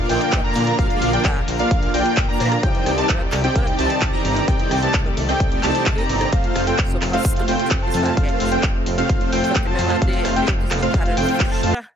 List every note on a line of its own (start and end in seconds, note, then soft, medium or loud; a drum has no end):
0.00 2.60 D3 medium
0.00 2.60 F3 medium
0.00 2.60 A#3 medium
0.00 2.60 F4 medium
0.00 2.60 A#4 loud
0.09 0.17 A#1 loud
0.09 0.41 A#3 medium
0.09 0.41 D4 medium
0.09 0.41 F4 medium
0.09 0.41 D5 medium
0.09 0.41 G5 loud
0.09 open hi-hat loud
0.09 cabasa medium
0.21 closed hi-hat soft
0.21 cabasa soft
0.32 0.40 A#1 medium
0.32 kick loud
0.32 clap loud
0.32 closed hi-hat medium
0.32 cabasa soft
0.44 0.76 A#3 medium
0.44 0.76 D4 medium
0.44 0.76 F4 medium
0.44 0.76 D5 medium
0.44 0.76 A#5 medium
0.44 0.76 A#5 loud
0.56 0.72 A#2 medium
0.56 open hi-hat loud
0.56 cabasa medium
0.67 closed hi-hat medium
0.67 cabasa soft
0.79 0.87 A#1 loud
0.79 1.10 A#3 medium
0.79 1.10 D4 medium
0.79 1.10 F4 medium
0.79 1.10 D5 medium
0.79 1.10 F5 medium
0.79 1.11 F5 medium
0.79 kick loud
0.79 closed hi-hat medium
0.79 cabasa soft
0.90 closed hi-hat soft
1.02 1.18 A#1 medium
1.02 open hi-hat loud
1.02 cabasa medium
1.13 1.27 A#3 loud
1.13 1.27 D4 medium
1.13 1.27 F4 medium
1.13 1.27 D5 medium
1.13 1.27 G5 loud
1.13 closed hi-hat medium
1.13 cabasa soft
1.25 1.41 A#1 loud
1.25 kick loud
1.25 clap loud
1.25 closed hi-hat medium
1.25 cabasa soft
1.48 1.64 A#1 medium
1.48 open hi-hat loud
1.48 cabasa medium
1.59 1.91 A#3 medium
1.59 1.91 D4 medium
1.59 1.91 F4 medium
1.59 1.91 D5 medium
1.59 1.91 F5 loud
1.59 closed hi-hat soft
1.59 cabasa soft
1.71 1.87 A#1 medium
1.71 kick loud
1.71 closed hi-hat medium
1.71 cabasa soft
1.83 closed hi-hat soft
1.94 2.02 A#1 loud
1.94 2.26 A#3 loud
1.94 2.26 D4 medium
1.94 2.26 F4 medium
1.94 2.26 D5 medium
1.94 2.26 G5 loud
1.94 open hi-hat loud
1.94 cabasa medium
2.06 closed hi-hat medium
2.06 cabasa soft
2.17 2.25 A#1 medium
2.17 kick loud
2.17 clap loud
2.17 closed hi-hat medium
2.17 cabasa soft
2.29 2.60 A#3 medium
2.29 2.60 D4 medium
2.29 2.60 F4 medium
2.29 2.60 D5 medium
2.29 2.60 A#5 loud
2.29 2.60 A#5 medium
2.40 2.56 A#2 medium
2.40 open hi-hat loud
2.40 cabasa medium
2.52 cross-stick medium
2.52 closed hi-hat medium
2.52 cabasa soft
2.63 2.71 C2 loud
2.63 11.75 C3 medium
2.63 6.29 D#3 medium
2.63 6.29 G3 medium
2.63 2.95 C4 medium
2.63 2.95 D#4 medium
2.63 2.95 G4 medium
2.63 4.46 G4 medium
2.63 6.29 D5 medium
2.63 2.95 D5 medium
2.63 2.95 G5 medium
2.63 kick loud
2.63 closed hi-hat medium
2.63 cabasa soft
2.75 closed hi-hat soft
2.86 3.02 C2 medium
2.86 cross-stick medium
2.86 open hi-hat loud
2.86 cabasa medium
2.98 3.12 C4 medium
2.98 3.12 D#4 medium
2.98 3.12 G4 medium
2.98 3.12 D5 medium
2.98 3.12 A5 loud
2.98 closed hi-hat medium
2.98 cabasa soft
3.09 3.25 C2 loud
3.09 kick loud
3.09 clap loud
3.09 closed hi-hat medium
3.09 cabasa soft
3.32 3.48 C2 medium
3.32 cross-stick medium
3.32 clap medium
3.32 open hi-hat loud
3.32 cabasa medium
3.44 3.76 C4 medium
3.44 3.76 D#4 medium
3.44 3.76 G4 medium
3.44 3.76 D5 medium
3.44 3.76 G5 medium
3.44 3.76 G5 loud
3.44 closed hi-hat medium
3.44 cabasa soft
3.56 3.72 C2 loud
3.56 kick loud
3.56 closed hi-hat medium
3.56 cabasa soft
3.67 closed hi-hat soft
3.79 3.87 C2 loud
3.79 4.10 C4 loud
3.79 4.10 D#4 medium
3.79 4.10 G4 medium
3.79 4.10 D5 medium
3.79 4.10 A5 loud
3.79 open hi-hat loud
3.79 cabasa medium
3.90 closed hi-hat medium
3.90 cabasa soft
4.02 4.10 C2 medium
4.02 kick loud
4.02 clap loud
4.02 closed hi-hat medium
4.02 cabasa soft
4.13 4.45 C4 medium
4.13 4.45 D#4 medium
4.13 4.45 G4 medium
4.13 4.45 D5 medium
4.13 4.45 A#5 medium
4.13 4.45 A#5 loud
4.25 4.41 G1 medium
4.25 open hi-hat loud
4.25 cabasa medium
4.36 closed hi-hat medium
4.36 cabasa soft
4.48 4.56 C2 loud
4.48 6.31 A3 medium
4.48 4.80 C4 medium
4.48 4.80 D#4 medium
4.48 4.80 G4 medium
4.48 4.80 D5 medium
4.48 4.80 G5 medium
4.48 kick loud
4.48 closed hi-hat medium
4.48 cabasa soft
4.60 closed hi-hat soft
4.71 4.87 C2 medium
4.71 cross-stick medium
4.71 open hi-hat loud
4.71 cabasa medium
4.82 4.97 C4 medium
4.82 4.97 D#4 medium
4.82 4.97 G4 medium
4.82 4.97 D5 medium
4.82 4.97 A5 loud
4.82 closed hi-hat medium
4.82 cabasa soft
4.94 5.10 C2 loud
4.94 kick loud
4.94 clap loud
4.94 closed hi-hat medium
4.94 cabasa soft
5.06 cabasa soft
5.17 5.33 C2 medium
5.17 open hi-hat loud
5.17 cabasa medium
5.29 5.60 C4 medium
5.29 5.60 D#4 medium
5.29 5.60 G4 medium
5.29 5.60 D5 medium
5.29 5.60 G5 loud
5.29 5.61 G5 loud
5.29 open hi-hat medium
5.29 cabasa soft
5.40 5.56 C2 loud
5.40 kick loud
5.40 closed hi-hat medium
5.40 cabasa soft
5.52 closed hi-hat soft
5.52 cabasa soft
5.63 5.71 C2 loud
5.63 5.95 C4 loud
5.63 5.95 D#4 medium
5.63 5.95 G4 medium
5.63 5.95 D5 medium
5.63 5.95 A5 loud
5.63 clap medium
5.63 open hi-hat loud
5.63 cabasa medium
5.75 closed hi-hat medium
5.75 cabasa soft
5.86 5.94 C2 medium
5.86 kick loud
5.86 clap loud
5.86 closed hi-hat medium
5.86 cabasa soft
5.98 6.30 C4 medium
5.98 6.30 D#4 medium
5.98 6.30 G4 medium
5.98 6.30 D5 medium
5.98 6.30 A#5 loud
5.98 6.30 A#5 medium
5.98 closed hi-hat soft
5.98 cabasa soft
6.09 6.25 G1 medium
6.09 open hi-hat loud
6.09 cabasa medium
6.21 cross-stick medium
6.21 closed hi-hat medium
6.21 cabasa soft
6.32 6.40 F1 loud
6.32 11.75 A2 medium
6.32 11.75 F3 medium
6.32 6.64 A3 medium
6.32 6.64 C4 medium
6.32 11.75 C4 medium
6.32 6.64 F4 medium
6.32 11.75 F4 medium
6.32 6.64 C5 medium
6.32 6.64 F5 medium
6.32 kick loud
6.32 closed hi-hat medium
6.32 cabasa soft
6.44 closed hi-hat soft
6.56 6.72 F1 medium
6.56 cross-stick medium
6.56 open hi-hat loud
6.56 cabasa medium
6.67 6.81 A3 medium
6.67 6.81 C4 medium
6.67 6.81 F4 medium
6.67 6.81 C5 medium
6.67 6.81 G5 loud
6.67 closed hi-hat medium
6.67 cabasa soft
6.79 6.95 F1 loud
6.79 kick loud
6.79 clap loud
6.79 closed hi-hat medium
6.79 cabasa soft
7.02 7.18 F1 medium
7.02 cross-stick medium
7.02 clap medium
7.02 open hi-hat loud
7.02 cabasa medium
7.13 7.45 A3 medium
7.13 7.45 C4 medium
7.13 7.45 F4 medium
7.13 7.45 C5 medium
7.13 7.45 F5 loud
7.13 closed hi-hat medium
7.13 cabasa soft
7.25 7.41 F1 loud
7.25 kick loud
7.25 closed hi-hat medium
7.25 cabasa soft
7.36 closed hi-hat soft
7.48 7.56 F1 loud
7.48 7.80 A3 medium
7.48 7.80 C4 medium
7.48 7.80 F4 medium
7.48 7.80 C5 medium
7.48 7.80 G5 loud
7.48 open hi-hat loud
7.48 cabasa medium
7.59 closed hi-hat medium
7.59 cabasa soft
7.71 7.79 F1 medium
7.71 kick loud
7.71 clap loud
7.71 closed hi-hat medium
7.71 cabasa soft
7.82 8.14 A3 medium
7.82 8.14 C4 medium
7.82 8.14 F4 medium
7.82 8.14 C5 medium
7.82 8.14 A5 loud
7.82 8.14 A5 medium
7.94 8.10 F2 medium
7.94 open hi-hat loud
7.94 cabasa medium
8.06 closed hi-hat medium
8.06 cabasa soft
8.17 8.25 F1 loud
8.17 8.49 A3 medium
8.17 8.49 C4 medium
8.17 8.49 F4 medium
8.17 8.49 C5 medium
8.17 8.49 F5 loud
8.17 8.49 F5 medium
8.17 kick loud
8.17 closed hi-hat medium
8.17 cabasa soft
8.29 closed hi-hat soft
8.40 8.56 F1 medium
8.40 open hi-hat loud
8.40 cabasa medium
8.52 8.66 A3 medium
8.52 8.66 C4 medium
8.52 8.66 F4 medium
8.52 8.66 C5 medium
8.52 8.66 G5 loud
8.52 closed hi-hat medium
8.52 cabasa soft
8.63 8.79 F1 loud
8.63 kick loud
8.63 clap loud
8.63 closed hi-hat medium
8.63 cabasa soft
8.86 9.02 F1 medium
8.86 open hi-hat loud
8.86 cabasa medium
8.98 9.30 A3 medium
8.98 9.30 C4 medium
8.98 9.30 F4 medium
8.98 9.30 C5 medium
8.98 9.30 F5 loud
8.98 closed hi-hat medium
8.98 cabasa soft
9.09 9.25 F1 loud
9.09 kick loud
9.09 closed hi-hat medium
9.09 cabasa soft
9.21 closed hi-hat soft
9.32 9.40 F1 loud
9.32 9.64 A3 medium
9.32 9.64 C4 medium
9.32 9.64 F4 medium
9.32 9.64 C5 medium
9.32 9.64 G5 loud
9.32 open hi-hat loud
9.32 cabasa medium
9.44 closed hi-hat medium
9.44 cabasa soft
9.56 9.64 F1 medium
9.56 kick loud
9.56 clap loud
9.56 closed hi-hat medium
9.56 cabasa soft
9.67 9.99 A3 medium
9.67 9.99 C4 medium
9.67 9.99 F4 medium
9.67 9.99 C5 medium
9.67 9.99 A5 medium
9.79 9.95 F2 medium
9.79 open hi-hat loud
9.79 cabasa medium
9.90 cross-stick medium
9.90 closed hi-hat medium
9.90 cabasa soft
10.02 10.10 F1 loud
10.02 10.34 A3 medium
10.02 10.34 C4 medium
10.02 10.34 F4 medium
10.02 10.34 C5 medium
10.02 10.34 F5 medium
10.02 kick loud
10.02 closed hi-hat medium
10.02 cabasa soft
10.13 closed hi-hat soft
10.25 10.41 F1 medium
10.25 cross-stick medium
10.25 open hi-hat loud
10.25 cabasa medium
10.36 10.51 A3 medium
10.36 10.51 C4 medium
10.36 10.51 F4 medium
10.36 10.51 C5 medium
10.36 10.51 G5 loud
10.36 closed hi-hat medium
10.36 cabasa soft
10.48 10.64 F1 loud
10.48 kick loud
10.48 clap loud
10.48 closed hi-hat medium
10.48 cabasa soft
10.71 10.87 F1 medium
10.71 cross-stick medium
10.71 clap medium
10.71 open hi-hat loud
10.71 cabasa medium
10.82 11.14 A3 medium
10.82 11.14 C4 medium
10.82 11.14 F4 medium
10.82 11.14 C5 medium
10.82 11.14 F5 loud
10.82 closed hi-hat soft
10.82 cabasa soft
10.94 11.10 F1 loud
10.94 kick loud
10.94 closed hi-hat medium
10.94 cabasa soft
11.06 closed hi-hat soft
11.17 11.25 F1 loud
11.17 11.49 A3 loud
11.17 11.49 C4 medium
11.17 11.49 F4 medium
11.17 11.49 C5 medium
11.17 11.49 G5 loud
11.17 open hi-hat loud
11.17 cabasa medium
11.29 closed hi-hat medium
11.29 cabasa soft
11.40 11.48 F1 medium
11.40 kick loud
11.40 clap loud
11.40 closed hi-hat medium
11.40 cabasa soft
11.52 11.75 A3 medium
11.52 11.75 C4 medium
11.52 11.75 F4 medium
11.52 11.75 C5 medium
11.52 11.75 A5 loud
11.52 11.75 A5 medium
11.63 11.75 F2 medium
11.63 open hi-hat loud
11.63 cabasa medium